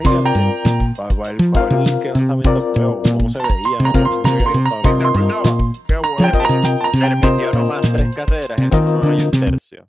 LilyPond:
<<
  \new Staff \with { instrumentName = "Grand piano" } { \time 4/4 \key c \minor \tempo 4 = 100 \tuplet 3/2 { c'''8 <g'' bes''>4~ } <g'' bes''>8 r2 r8 | r4 \tuplet 3/2 { r4 <a'' bes''>8 c'''8 bes''8 c'''8 bes''8 c'''8 bes''8 } | \tuplet 3/2 { c'''8 c'''4~ } c'''8 r8 \tuplet 3/2 { bes''8 g''8 <a'' bes''>8 g''8 <a'' bes''>8 g''8 } | c''2. r4 | }
  \new Staff \with { instrumentName = "Reed electric piano" } { \time 4/4 \key c \minor <c' f' bes' d''>4 r4. <c' f' bes' f''>4 r8 | <c' f' bes' d''>4 r4. <c' f' bes' f''>4 r8 | <c' f' bes' ees''>4 r4. <c' f' bes' ees''>4 r8 | <c' f' bes' ees''>4 r4. <c' f' bes' ees''>4 r8 | }
  \new Staff \with { instrumentName = "Fretless electric bass" } { \clef bass \time 4/4 \key c \minor c8 g,16 r16 bes,8 r8. f16 r16 c8 r16 c8 | c16 r16 bes,16 r16 bes,8 r8. c16 c16 r16 c16 r16 c16 r16 | c8 g,16 r16 bes,8 r8. f16 r16 c8 r16 c8 | c16 r16 bes,16 r16 bes,8 r8. c16 ees8 d8 c8 | }
  \new DrumStaff \with { instrumentName = "Drums" } \drummode { \time 4/4 <cymc hh bd>16 hh16 hh8 <hh sn>16 bd16 hh16 <hh bd>16 hh16 <hh sn>16 <hh bd>8 <hh sn>16 hh16 <hh sn>8 | <hh bd>16 hh16 hh8 <hh sn>16 <hh bd>16 hh16 <hh bd>16 hh16 hh16 <hh bd>16 <hh sn>16 <hh sn>16 <hh bd>16 hho16 hh16 | <hh bd>16 hh16 hh8 <hh sn>16 bd16 hh16 <hh bd>16 hh16 hh16 <hh bd>16 sn16 <hh sn>16 hh16 <hh sn>8 | <hh bd>16 hh16 hh8 <hh sn>16 <hh bd>16 hh16 <hh bd>16 hh16 hh16 <hh bd sn>16 hh16 tommh16 sn16 sn16 tomfh16 | }
>>